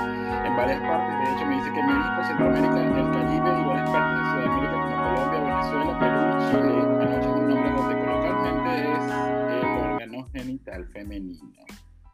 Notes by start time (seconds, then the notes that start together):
Already playing: G#2 G#3 B3 D#4 F#4 A#4 F#5 G#5 A#5
0.32 B3
0.84 B3
1.36 F#4
1.87 B3 F#4 A#4
2.37 D#3 A#3 C#4 F#4 D#5 C#6
2.91 D#2 D#3
3.42 F#4
3.94 A#4
4.46 D#2 C#4
4.98 C#4
5.49 F#4
6.00 D#3 A#3 C#4 F#4 A#4 D#5
6.51 B2 B3 C#4 G#4 D#5 B5
7.04 B1 B2
7.56 D#4
8.07 F#4
8.59 G#3
9.11 F#2 G#3
9.41 B1
9.63 B1 D#4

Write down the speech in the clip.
en varias partes. De hecho, me dice que en México, Centroamérica, el Caribe y varias partes de Sudamérica como Colombia, Venezuela, Perú y Chile, panocha es un nombre donde coloquialmente es el órgano genital femenino.